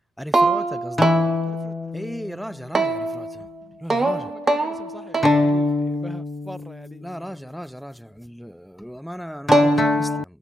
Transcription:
0.34 0.97 F4 medium
0.98 4.36 E3 soft
0.98 2.72 E4 medium
2.75 3.84 E4 medium
3.90 4.43 D4 soft
4.47 4.67 D4 soft
4.67 5.13 E4 soft
5.14 5.24 E4 soft
5.23 8.61 D3 soft
5.23 7.55 D4 soft
9.48 10.24 D3 soft
9.48 10.14 D4 medium
9.78 10.24 A3 soft
10.14 10.24 D#4 medium

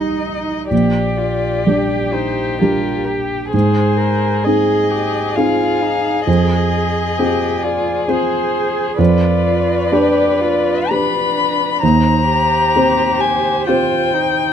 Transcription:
0.00 0.74 G3 soft
0.00 0.67 D#4 soft
0.00 0.71 D#4 soft
0.00 0.74 D#4 soft
0.00 0.74 G4 soft
0.00 0.69 D#5 soft
0.70 1.63 A#1 soft
0.70 1.19 G4 soft
0.70 3.50 G4 soft
0.70 2.15 D5 soft
1.17 1.65 F4 soft
1.64 2.57 G3 soft
1.64 2.57 D4 soft
1.64 2.14 G4 soft
1.64 2.57 G4 soft
2.13 2.61 D#4 soft
2.13 2.60 C5 soft
2.60 3.50 G3 soft
2.60 3.50 D4 soft
2.60 3.06 F4 soft
2.60 3.50 G4 soft
2.60 3.06 A#4 soft
3.05 3.51 G4 soft
3.52 4.42 G#2 soft
3.52 3.98 G#4 soft
3.52 8.95 G#4 soft
3.52 4.46 C5 soft
3.97 4.45 A#4 soft
4.43 5.33 C4 soft
4.43 5.33 D#4 soft
4.43 4.92 G#4 soft
4.43 5.33 G#4 soft
4.43 5.37 D#5 soft
4.91 5.38 G4 soft
5.35 6.23 C4 soft
5.35 6.24 D#4 soft
5.35 5.84 F4 soft
5.35 6.24 G#4 soft
5.35 6.26 F5 soft
5.82 6.26 D#4 soft
6.26 7.16 F2 soft
6.26 7.20 G#4 soft
6.26 7.65 D#5 medium
7.18 8.04 C4 soft
7.18 8.05 F4 soft
7.18 7.65 G4 soft
7.18 8.05 G#4 soft
7.63 8.08 F4 soft
7.63 8.10 D5 soft
8.08 8.95 C4 soft
8.08 8.95 F4 soft
8.08 8.95 G#4 soft
8.08 9.00 G#4 soft
8.08 8.99 C5 soft
8.98 9.89 F2 soft
8.98 9.94 F4 soft
8.98 11.78 B4 soft
8.98 10.92 D5 medium
9.92 10.86 D4 soft
9.92 10.86 G4 soft
9.92 10.42 G4 soft
9.92 10.86 B4 soft
10.41 10.90 F4 soft
10.90 11.78 D4 soft
10.90 11.84 D4 soft
10.90 11.78 G4 soft
10.90 11.79 B4 soft
10.90 11.82 B5 medium
11.82 12.73 D#2 soft
11.82 12.28 D#4 soft
11.82 14.52 C5 soft
11.82 13.22 A#5 medium
12.30 13.69 G4 medium
12.76 13.64 C4 soft
12.76 13.64 G4 soft
12.76 13.64 C5 soft
13.21 13.67 G#5 medium
13.67 14.52 C4 soft
13.67 14.15 F4 soft
13.67 14.52 G4 soft
13.67 14.52 C5 soft
13.67 14.52 G5 medium
14.14 14.52 D#4 soft

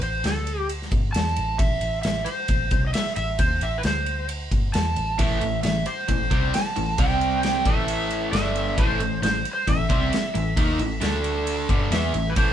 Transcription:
0.01 0.22 A1 medium
0.01 0.25 C5 medium
0.01 ride medium
0.24 0.88 D2 medium
0.24 0.67 A4 medium
0.24 snare loud
0.24 ride medium
0.47 ride medium
0.69 ride medium
0.82 snare soft
0.91 1.13 G1 medium
0.91 kick loud
0.91 ride medium
1.13 1.36 E2 medium
1.13 1.60 A5 loud
1.13 snare loud
1.13 ride medium
1.27 snare soft
1.36 1.58 A1 medium
1.36 ride medium
1.58 1.80 A1 medium
1.58 2.01 E5 medium
1.58 kick loud
1.58 ride medium
1.81 2.03 A1 medium
1.81 ride medium
2.02 2.25 A1 medium
2.02 2.26 E5 medium
2.02 snare loud
2.02 ride medium
2.25 2.83 C5 medium
2.25 ride medium
2.48 2.70 A1 medium
2.48 kick medium
2.48 ride medium
2.71 2.93 C2 medium
2.71 kick loud
2.71 ride medium
2.87 2.93 D#5 medium
2.94 3.15 E5 medium
2.94 snare loud
2.94 ride medium
3.07 snare soft
3.16 3.38 A1 medium
3.16 3.40 E5 medium
3.16 ride medium
3.39 3.60 D#2 medium
3.39 3.62 C5 medium
3.39 kick loud
3.39 ride medium
3.61 3.83 A1 medium
3.61 3.78 E5 medium
3.61 ride medium
3.78 3.85 B4 medium
3.83 4.48 D2 medium
3.83 4.27 C5 medium
3.83 snare loud
3.83 ride medium
4.06 ride medium
4.29 ride medium
4.51 4.72 G1 loud
4.51 kick medium
4.51 ride medium
4.74 4.95 E2 medium
4.74 5.20 A5 loud
4.74 snare loud
4.74 ride medium
4.96 5.18 A1 medium
4.96 ride medium
5.18 5.40 A1 medium
5.18 5.39 A2 medium
5.18 5.40 E3 medium
5.18 5.41 A3 loud
5.18 5.62 E5 medium
5.18 kick loud
5.18 ride medium
5.41 5.63 A1 medium
5.41 5.59 A2 medium
5.41 5.59 E3 medium
5.41 ride medium
5.63 5.85 A1 medium
5.63 5.82 A2 medium
5.63 5.82 E3 medium
5.63 5.87 E5 medium
5.63 snare loud
5.63 ride medium
5.86 6.56 C5 medium
5.86 ride medium
6.08 6.30 A1 medium
6.08 6.27 A2 medium
6.08 6.27 E3 medium
6.08 kick medium
6.08 ride medium
6.31 6.52 C2 loud
6.31 6.53 C3 medium
6.31 6.53 G3 medium
6.31 6.53 C4 medium
6.31 kick loud
6.31 ride medium
6.54 7.00 A5 medium
6.54 snare loud
6.54 ride loud
6.76 6.98 A1 medium
6.76 6.94 A2 medium
6.76 6.94 E3 medium
6.76 ride medium
6.98 7.62 C2 medium
6.98 7.65 C3 medium
6.98 7.65 G3 medium
6.98 7.65 C4 loud
6.98 7.43 G5 loud
6.98 kick loud
6.98 ride loud
7.21 ride medium
7.43 7.67 G5 loud
7.43 snare loud
7.43 ride medium
7.66 8.29 A1 medium
7.66 8.33 A2 medium
7.66 8.33 E3 medium
7.66 8.33 A3 medium
7.66 8.31 E5 medium
7.66 kick loud
7.66 ride medium
7.88 ride medium
8.10 ride medium
8.32 8.74 G1 medium
8.32 8.77 G2 medium
8.32 8.76 D3 medium
8.32 8.77 G3 medium
8.32 8.79 E5 medium
8.32 snare loud
8.32 ride medium
8.56 ride medium
8.77 8.99 A1 medium
8.77 8.98 A2 loud
8.77 8.98 E3 medium
8.77 9.00 A3 medium
8.77 9.22 C5 medium
8.77 kick loud
8.77 ride medium
8.99 9.21 A1 medium
8.99 9.18 A2 medium
8.99 9.18 E3 medium
8.99 ride medium
9.22 9.43 A1 medium
9.22 9.40 A2 medium
9.22 9.40 E3 medium
9.22 9.44 C5 medium
9.22 snare loud
9.22 ride medium
9.45 ride medium
9.53 9.68 C5 medium
9.67 9.88 A1 medium
9.67 9.85 A2 medium
9.67 9.85 E3 medium
9.67 11.91 E5 medium
9.67 kick medium
9.67 ride medium
9.89 10.11 C2 loud
9.89 10.11 C3 medium
9.89 10.11 G3 medium
9.89 10.11 C4 loud
9.89 kick loud
9.89 ride medium
10.13 snare loud
10.13 ride loud
10.34 10.56 A1 medium
10.34 10.52 A2 medium
10.34 10.53 E3 medium
10.34 ride medium
10.56 10.78 D#2 medium
10.56 10.79 D#3 medium
10.56 10.79 A#3 medium
10.56 10.79 D#4 loud
10.56 kick loud
10.56 ride medium
10.79 11.00 A1 medium
10.79 10.97 A2 medium
10.79 10.97 E3 medium
10.79 ride medium
11.00 11.65 D2 medium
11.00 11.68 D3 medium
11.00 11.68 A3 medium
11.00 11.68 D4 medium
11.00 snare loud
11.00 ride medium
11.24 ride medium
11.47 ride medium
11.69 11.90 G1 medium
11.69 11.91 G2 medium
11.69 11.91 D3 loud
11.69 11.91 G3 medium
11.69 kick loud
11.69 ride medium
11.91 12.12 E2 medium
11.91 12.13 E3 medium
11.91 12.13 B3 medium
11.91 12.14 E4 medium
11.91 12.31 E5 medium
11.91 snare loud
11.91 ride medium
12.14 12.35 A1 medium
12.14 12.32 A2 medium
12.14 12.32 E3 medium
12.14 ride medium
12.30 12.37 B4 medium
12.36 12.53 A1 medium
12.36 12.53 A2 medium
12.36 12.53 E3 medium
12.36 12.53 A3 loud
12.36 12.53 C5 medium
12.36 kick loud
12.36 ride medium

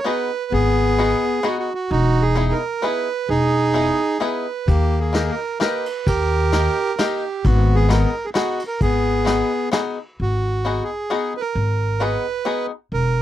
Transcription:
0.04 0.30 B3 medium
0.04 0.30 D#4 medium
0.04 0.30 F#4 soft
0.04 0.31 G#4 medium
0.04 0.53 B4 medium
0.52 1.12 G#1 medium
0.52 1.40 B3 medium
0.52 1.47 G#4 medium
0.98 1.23 B3 medium
0.98 1.23 D#4 soft
0.98 1.23 F#4 medium
0.98 1.24 G#4 medium
1.43 1.68 B3 medium
1.43 1.68 D#4 medium
1.43 1.69 F#4 medium
1.43 1.58 F#4 medium
1.43 1.69 G#4 medium
1.59 1.73 F#4 medium
1.75 1.90 F#4 medium
1.91 2.50 E1 loud
1.91 2.58 D#4 medium
1.91 2.23 F#4 medium
2.22 2.53 G#4 medium
2.35 2.61 B3 medium
2.35 2.61 D#4 medium
2.35 2.61 E4 soft
2.35 2.61 G#4 medium
2.52 2.83 A#4 medium
2.82 3.07 B3 medium
2.82 3.07 D#4 soft
2.82 3.08 E4 medium
2.82 3.08 G#4 medium
2.82 3.30 B4 medium
3.29 3.89 E1 medium
3.29 4.18 D#4 medium
3.29 4.24 G#4 loud
3.74 3.99 B3 soft
3.74 3.99 D#4 medium
3.74 4.00 E4 medium
3.74 4.00 G#4 medium
4.20 4.46 B3 medium
4.20 4.46 D#4 medium
4.20 4.46 E4 soft
4.20 4.46 G#4 medium
4.20 4.69 B4 medium
4.68 5.28 D#2 medium
4.68 5.35 A#3 medium
4.68 4.99 G4 medium
4.68 kick medium
4.68 ride soft
5.00 5.31 G#4 medium
5.13 5.38 A#3 soft
5.13 5.39 D#4 soft
5.13 5.39 G4 soft
5.13 5.39 A#4 medium
5.13 snare medium
5.13 ride soft
5.31 5.59 A#4 medium
5.60 5.85 A#3 medium
5.60 5.85 D#4 medium
5.60 5.85 G4 medium
5.60 5.86 A#4 medium
5.60 6.08 B4 medium
5.60 snare soft
5.60 ride soft
5.86 ride soft
6.07 6.67 D#2 loud
6.07 6.95 G4 medium
6.07 7.02 A#4 medium
6.07 kick medium
6.07 ride soft
6.52 6.77 A#3 medium
6.52 6.77 D#4 medium
6.52 6.78 G4 medium
6.52 6.78 A#4 medium
6.52 snare medium
6.52 ride soft
6.99 7.23 A#3 medium
6.99 7.23 D#4 medium
6.99 7.46 G4 medium
6.99 7.24 G4 medium
6.99 7.24 A#4 medium
6.99 snare medium
6.99 ride soft
7.45 8.04 G#1 loud
7.45 8.10 B3 medium
7.45 7.76 F#4 medium
7.45 kick medium
7.45 ride soft
7.75 7.90 G#4 medium
7.89 8.13 B3 medium
7.89 8.14 D#4 medium
7.89 8.14 F#4 medium
7.89 8.14 G#4 medium
7.89 8.26 A#4 medium
7.89 snare medium
7.89 ride soft
8.25 8.30 G#4 medium
8.34 8.59 B3 medium
8.34 8.59 D#4 medium
8.34 8.59 F#4 medium
8.34 8.63 F#4 medium
8.34 8.60 G#4 medium
8.34 snare medium
8.34 ride soft
8.60 ride soft
8.67 8.80 A#4 medium
8.81 9.41 G#1 medium
8.81 9.70 B3 medium
8.81 9.69 G#4 medium
8.81 kick medium
8.81 ride soft
9.25 9.50 B3 medium
9.25 9.51 D#4 soft
9.25 9.51 F#4 soft
9.25 9.51 G#4 medium
9.25 snare medium
9.25 ride soft
9.72 9.97 B3 medium
9.72 9.97 D#4 medium
9.72 9.98 F#4 medium
9.72 9.98 G#4 medium
9.72 snare medium
9.72 ride soft
10.20 10.79 G#1 medium
10.20 10.84 F#4 medium
10.65 10.89 B3 medium
10.65 10.90 D#4 soft
10.65 10.90 F#4 soft
10.65 10.90 G#4 medium
10.83 11.33 G#4 medium
11.10 11.35 B3 medium
11.10 11.35 D#4 medium
11.10 11.35 F#4 medium
11.10 11.35 G#4 medium
11.37 12.03 A#4 medium
11.37 11.41 B4 medium
11.55 12.15 G#1 medium
12.00 12.25 B3 soft
12.00 12.25 D#4 soft
12.00 12.26 F#4 soft
12.00 12.26 G#4 medium
12.00 12.66 B4 medium
12.45 12.70 B3 medium
12.45 12.71 D#4 medium
12.45 12.71 F#4 medium
12.45 12.71 G#4 medium
12.92 13.21 E1 medium
12.92 13.21 A#4 medium

